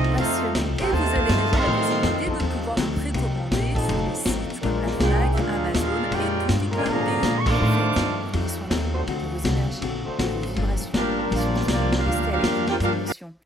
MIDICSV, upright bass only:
0, 0, Header, 1, 3, 480
1, 0, Start_track
1, 0, Key_signature, -1, "major"
1, 0, Tempo, 371058
1, 241, Time_signature, 4, 2, 24, 8
1, 16975, End_track
2, 0, Start_track
2, 0, Title_t, "Upright bass"
2, 0, Program_c, 0, 32
2, 0, Note_on_c, 0, 36, 105
2, 221, Note_off_c, 0, 36, 0
2, 229, Note_on_c, 0, 41, 91
2, 699, Note_off_c, 0, 41, 0
2, 710, Note_on_c, 0, 38, 103
2, 877, Note_off_c, 0, 38, 0
2, 877, Note_on_c, 0, 36, 64
2, 1033, Note_off_c, 0, 36, 0
2, 1041, Note_on_c, 0, 33, 69
2, 1184, Note_off_c, 0, 33, 0
2, 1192, Note_on_c, 0, 39, 94
2, 1660, Note_off_c, 0, 39, 0
2, 1668, Note_on_c, 0, 43, 100
2, 2137, Note_off_c, 0, 43, 0
2, 2152, Note_on_c, 0, 45, 90
2, 2619, Note_off_c, 0, 45, 0
2, 2626, Note_on_c, 0, 41, 99
2, 3095, Note_off_c, 0, 41, 0
2, 3107, Note_on_c, 0, 39, 104
2, 3572, Note_off_c, 0, 39, 0
2, 3580, Note_on_c, 0, 38, 99
2, 4051, Note_off_c, 0, 38, 0
2, 4061, Note_on_c, 0, 36, 95
2, 4531, Note_off_c, 0, 36, 0
2, 4544, Note_on_c, 0, 34, 99
2, 5012, Note_off_c, 0, 34, 0
2, 5032, Note_on_c, 0, 29, 95
2, 5318, Note_off_c, 0, 29, 0
2, 5505, Note_on_c, 0, 33, 97
2, 5794, Note_off_c, 0, 33, 0
2, 5986, Note_on_c, 0, 34, 91
2, 6453, Note_off_c, 0, 34, 0
2, 6463, Note_on_c, 0, 36, 99
2, 6931, Note_off_c, 0, 36, 0
2, 6946, Note_on_c, 0, 38, 95
2, 7412, Note_off_c, 0, 38, 0
2, 7424, Note_on_c, 0, 39, 99
2, 7891, Note_off_c, 0, 39, 0
2, 7905, Note_on_c, 0, 41, 91
2, 8372, Note_off_c, 0, 41, 0
2, 8392, Note_on_c, 0, 43, 105
2, 8855, Note_off_c, 0, 43, 0
2, 8871, Note_on_c, 0, 44, 92
2, 9335, Note_off_c, 0, 44, 0
2, 9344, Note_on_c, 0, 46, 99
2, 9811, Note_off_c, 0, 46, 0
2, 9848, Note_on_c, 0, 45, 93
2, 10292, Note_off_c, 0, 45, 0
2, 10300, Note_on_c, 0, 43, 100
2, 10769, Note_off_c, 0, 43, 0
2, 10786, Note_on_c, 0, 41, 98
2, 11252, Note_off_c, 0, 41, 0
2, 11260, Note_on_c, 0, 39, 105
2, 11730, Note_off_c, 0, 39, 0
2, 11737, Note_on_c, 0, 38, 94
2, 12208, Note_off_c, 0, 38, 0
2, 12217, Note_on_c, 0, 36, 96
2, 12510, Note_off_c, 0, 36, 0
2, 12700, Note_on_c, 0, 34, 94
2, 12992, Note_off_c, 0, 34, 0
2, 13179, Note_on_c, 0, 33, 99
2, 13651, Note_off_c, 0, 33, 0
2, 13668, Note_on_c, 0, 31, 91
2, 13958, Note_off_c, 0, 31, 0
2, 14148, Note_on_c, 0, 33, 93
2, 14618, Note_off_c, 0, 33, 0
2, 14633, Note_on_c, 0, 34, 90
2, 15101, Note_off_c, 0, 34, 0
2, 15111, Note_on_c, 0, 36, 94
2, 15581, Note_off_c, 0, 36, 0
2, 15609, Note_on_c, 0, 38, 98
2, 16071, Note_off_c, 0, 38, 0
2, 16080, Note_on_c, 0, 41, 99
2, 16548, Note_off_c, 0, 41, 0
2, 16556, Note_on_c, 0, 43, 91
2, 16975, Note_off_c, 0, 43, 0
2, 16975, End_track
3, 0, Start_track
3, 0, Title_t, "Muted upright bass strokes"
3, 5339, Note_on_c, 9, 29, 37
3, 5468, Note_off_c, 9, 29, 0
3, 5813, Note_on_c, 9, 29, 39
3, 5942, Note_off_c, 9, 29, 0
3, 12547, Note_on_c, 9, 29, 44
3, 12677, Note_off_c, 9, 29, 0
3, 13032, Note_on_c, 9, 29, 36
3, 13161, Note_off_c, 9, 29, 0
3, 13993, Note_on_c, 9, 29, 46
3, 14123, Note_off_c, 9, 29, 0
3, 16975, End_track
0, 0, End_of_file